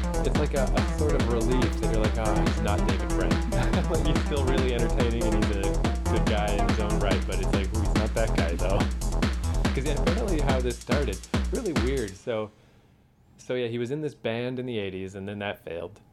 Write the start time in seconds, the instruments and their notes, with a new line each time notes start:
Already playing: synth drone E3 E4
0.03 synth arpeggio sound F3, closed hi-hat, ride
0.14 analog synth bass E1, synth arpeggio sound E3, open hi-hat, ride
0.25 analog synth bass E1, closed hi-hat, ride
0.35 synth arpeggio sound E3, kick, snare, closed hi-hat, ride
0.46 closed hi-hat, ride
0.56 analog synth bass E1, synth arpeggio sound G3, open hi-hat, ride
0.67 analog synth bass E1, closed hi-hat, ride
0.77 synth arpeggio sound F3, kick, snare, closed hi-hat, ride
0.88 synth arpeggio sound E3, closed hi-hat, ride
0.98 analog synth bass E2, open hi-hat, ride
1.09 analog synth bass E1, synth arpeggio sound E3, closed hi-hat, ride
1.20 kick, snare, closed hi-hat, ride
1.30 synth arpeggio sound G3, closed hi-hat, ride
1.41 analog synth bass E1, open hi-hat, ride
1.51 analog synth bass E1, synth arpeggio sound F3, closed hi-hat, ride
1.62 synth arpeggio sound E3, kick, snare, closed hi-hat, ride
1.73 closed hi-hat, ride
1.83 analog synth bass E1, synth arpeggio sound E3, open hi-hat, ride
1.94 analog synth bass E1, closed hi-hat, ride
2.04 synth arpeggio sound G3, kick, snare, closed hi-hat, ride
2.15 closed hi-hat, ride
2.25 analog synth bass E1, synth arpeggio sound F3, open hi-hat, ride
2.36 analog synth bass E1, synth arpeggio sound E3, closed hi-hat, ride
2.46 kick, snare, closed hi-hat, ride
2.57 synth arpeggio sound E3, closed hi-hat, ride
2.68 analog synth bass E2, open hi-hat, ride
2.78 analog synth bass E1, synth arpeggio sound G3, closed hi-hat, ride
2.89 kick, snare, closed hi-hat, ride
2.99 synth arpeggio sound F3, closed hi-hat, ride
3.10 analog synth bass E1, synth arpeggio sound E3, open hi-hat, ride
3.21 analog synth bass E1, closed hi-hat, ride
3.31 synth arpeggio sound E3, kick, snare, closed hi-hat, ride
3.42 closed hi-hat, ride
3.52 analog synth bass E1, synth arpeggio sound G3, open hi-hat, ride
3.63 analog synth bass E1, closed hi-hat, ride
3.73 synth arpeggio sound F3, kick, snare, closed hi-hat, ride
3.84 synth arpeggio sound E3, closed hi-hat, ride
3.94 analog synth bass E1, kick, open hi-hat, ride
4.05 analog synth bass E1, synth arpeggio sound E3, closed hi-hat, ride
4.15 kick, snare, closed hi-hat, ride
4.26 synth arpeggio sound G3, closed hi-hat, ride
4.37 analog synth bass E2, open hi-hat, ride
4.47 analog synth bass E1, synth arpeggio sound F3, closed hi-hat, ride
4.58 synth arpeggio sound E3, kick, snare, closed hi-hat, ride
4.68 closed hi-hat, ride
4.79 analog synth bass E1, synth arpeggio sound E3, open hi-hat, ride
4.90 analog synth bass E1, closed hi-hat, ride
5.00 synth arpeggio sound G3, kick, snare, closed hi-hat, ride
5.11 closed hi-hat, ride
5.21 analog synth bass E1, synth arpeggio sound F3, open hi-hat, ride
5.32 analog synth bass E1, synth arpeggio sound E3, closed hi-hat, ride
5.42 synth arpeggio sound E3, kick, snare, closed hi-hat, ride
5.53 closed hi-hat, ride
5.63 analog synth bass E1, synth arpeggio sound E3, open hi-hat, ride
5.74 analog synth bass E1, closed hi-hat, ride
5.84 synth arpeggio sound A#3, kick, snare, closed hi-hat, ride
5.95 closed hi-hat, ride
6.06 analog synth bass E2, synth arpeggio sound F3, open hi-hat, ride
6.16 analog synth bass E1, synth arpeggio sound E3, closed hi-hat, ride
6.27 kick, snare, closed hi-hat, ride
6.37 synth arpeggio sound E3, closed hi-hat, ride
6.48 analog synth bass E1, open hi-hat, ride
6.59 analog synth bass E1, synth arpeggio sound A#3, closed hi-hat, ride
6.69 kick, snare, closed hi-hat, ride
6.80 synth arpeggio sound F3, closed hi-hat, ride
6.90 analog synth bass E1, synth arpeggio sound E3, open hi-hat, ride
7.01 analog synth bass E1, closed hi-hat, ride
7.11 kick, snare, closed hi-hat, ride
7.22 closed hi-hat, ride
7.32 analog synth bass E1, open hi-hat, ride
7.43 analog synth bass E1, closed hi-hat, ride
7.53 kick, snare, closed hi-hat, ride
7.64 closed hi-hat, ride
7.74 analog synth bass E2, open hi-hat, ride
7.85 analog synth bass E1, closed hi-hat, ride
7.96 kick, snare, closed hi-hat, ride
8.06 closed hi-hat, ride
8.17 analog synth bass E1, open hi-hat, ride
8.27 analog synth bass E1, closed hi-hat, ride
8.38 kick, snare, closed hi-hat, ride
8.49 closed hi-hat, ride
8.59 analog synth bass E1, open hi-hat, ride
8.70 analog synth bass E1, closed hi-hat, ride
8.80 kick, snare, closed hi-hat, ride
8.91 closed hi-hat, ride
9.01 analog synth bass E1, open hi-hat, ride
9.12 analog synth bass E1, closed hi-hat, ride
9.22 kick, snare, closed hi-hat, ride
9.33 closed hi-hat, ride
9.43 analog synth bass E2, open hi-hat, ride
9.54 analog synth bass E1, closed hi-hat, ride
9.65 kick, snare, closed hi-hat, ride
9.76 closed hi-hat, ride
9.86 analog synth bass E1, open hi-hat, ride
9.97 analog synth bass E1, closed hi-hat, ride
10.07 kick, snare, closed hi-hat, ride
10.18 closed hi-hat, ride
10.28 analog synth bass E1, open hi-hat, ride
10.39 analog synth bass E1, closed hi-hat, ride
10.49 kick, snare, closed hi-hat, ride
10.60 closed hi-hat, ride
10.70 open hi-hat, ride
10.81 closed hi-hat, ride
10.91 kick, snare, closed hi-hat, ride
11.02 closed hi-hat, ride
11.13 open hi-hat, ride
11.23 closed hi-hat, ride
11.34 kick, snare, closed hi-hat, ride
11.45 closed hi-hat, ride
11.55 open hi-hat, ride
11.66 closed hi-hat, ride
11.76 kick, snare, closed hi-hat, ride
11.87 closed hi-hat, ride
11.97 open hi-hat, ride
12.08 closed hi-hat, ride